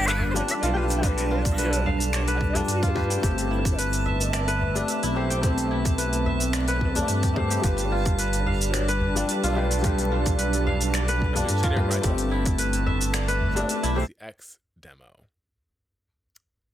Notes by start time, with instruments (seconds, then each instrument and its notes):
Already playing: analog synth bass G1, felt piano G3 F4 B4, analog synth pad G3 D4 A4 B4, kora F4 G4 D5 F5, synth texture A5
0.08 kora B4, open hi-hat, shaker
0.20 udu
0.34 felt piano G3 F4 D5, kora D4, shaker
0.48 open hi-hat, shaker
0.63 analog synth bass B1, kora F4, open hi-hat, shaker
0.75 felt piano G3 F4 B4, kora G4
0.90 kora G5, open hi-hat, shaker
1.01 felt piano G3 F4 B4, kora G4, kick, open hi-hat, shaker
1.18 open hi-hat, shaker
1.31 kora F4
1.45 kick, open hi-hat, shaker
1.58 kora B4, open hi-hat, shaker
1.73 open hi-hat, shaker
1.86 kora F5, udu
2.00 open hi-hat, shaker
2.13 kora D5, finger snap, open hi-hat, shaker
2.28 kora B4, open hi-hat, shaker
2.41 kick
2.54 felt piano G3 F4 D5, kora D4, open hi-hat, udu, shaker
2.68 analog synth bass G2, open hi-hat, shaker
2.83 kora F4, kick, open hi-hat, shaker
2.95 felt piano G3 F4 B4, kora G4, kick
3.10 kora G5, open hi-hat, shaker
3.21 analog synth bass G1, felt piano A3 C4 G4, analog synth pad A3, kora G4, kick, open hi-hat, shaker
3.38 open hi-hat, shaker
3.43 analog synth pad E5
3.51 kora E4
3.65 kick, open hi-hat, shaker
3.78 kora B4, open hi-hat, shaker
3.93 open hi-hat, shaker
4.06 kora E5, udu
4.15 analog synth pad C4
4.21 shaker
4.33 kora D5, finger snap, open hi-hat, shaker
4.48 kora B4, open hi-hat, shaker
4.61 udu
4.74 felt piano A3 G4 D5, kora D4, shaker
4.88 open hi-hat, shaker
5.03 analog synth bass B1, kora E4, open hi-hat, shaker
5.15 felt piano A3 G4 C5, kora G4
5.30 kora G5, open hi-hat, shaker
5.41 felt piano A3 G4, kora G4, kick, open hi-hat, shaker
5.45 felt piano C4
5.58 open hi-hat, shaker
5.71 kora E4
5.85 kick, open hi-hat, shaker
5.98 kora B4, open hi-hat, shaker
6.13 open hi-hat, shaker
6.26 kora E5, udu
6.40 open hi-hat, shaker
6.53 kora D5, finger snap, open hi-hat, shaker
6.68 kora B4, open hi-hat, shaker
6.81 kick
6.94 felt piano A3 G4 D5, kora D4, open hi-hat, udu, shaker
7.08 analog synth bass G2, open hi-hat, shaker
7.23 kora G4, kick, open hi-hat, shaker
7.35 felt piano A3 G4 C5, kick
7.50 kora G4, open hi-hat, shaker
7.61 analog synth bass G1, felt piano G3 F4 B4, analog synth pad G3, kora G4, kick, open hi-hat, shaker
7.78 open hi-hat, shaker
7.92 kora F4
8.05 kick, open hi-hat, shaker
8.18 analog synth pad D4, kora B4, open hi-hat, shaker
8.33 open hi-hat, shaker
8.43 analog synth pad A4, kora F5
8.47 udu
8.62 shaker
8.74 kora D5, finger snap, open hi-hat, shaker
8.88 kora B4, open hi-hat, shaker
9.01 udu
9.15 felt piano G3 F4 D5, kora D4, shaker
9.29 open hi-hat, shaker
9.44 analog synth bass B1, kora F4, open hi-hat, shaker
9.56 felt piano G3 F4 B4, kora G4
9.71 kora G5, open hi-hat, shaker
9.82 felt piano G3 F4 B4, kora G4, kick, open hi-hat, shaker
9.98 open hi-hat, shaker
10.12 kora F4
10.26 kick, open hi-hat, shaker
10.39 kora B4, open hi-hat, shaker
10.53 open hi-hat, shaker
10.67 kora F5, udu
10.81 open hi-hat, shaker
10.94 kora D5, finger snap, open hi-hat, shaker
11.08 kora B4, open hi-hat, shaker
11.22 kick
11.35 felt piano G3 F4 D5, kora D4, open hi-hat, udu, shaker
11.49 analog synth bass G2, open hi-hat, shaker
11.63 kora F4, kick, open hi-hat, shaker
11.76 felt piano G3 F4 B4, kora G4, kick
11.91 kora G5, open hi-hat, shaker
12.02 analog synth bass G1, felt piano A3 C4 G4, analog synth pad A3, kora G4, kick, open hi-hat, shaker
12.18 open hi-hat, shaker
12.31 kora E4
12.45 kick, open hi-hat, shaker
12.58 kora B4, open hi-hat, shaker
12.73 open hi-hat, shaker
12.86 kora E5, udu
13.01 shaker
13.14 kora D5, finger snap, open hi-hat, shaker
13.28 kora B4, open hi-hat, shaker
13.42 udu
13.46 analog synth pad C4
13.55 felt piano A3 G4 D5, kora D4, shaker
13.69 open hi-hat, shaker
13.83 analog synth bass B1, kora E4, open hi-hat, shaker
13.95 felt piano A3 G4 C5, kora G4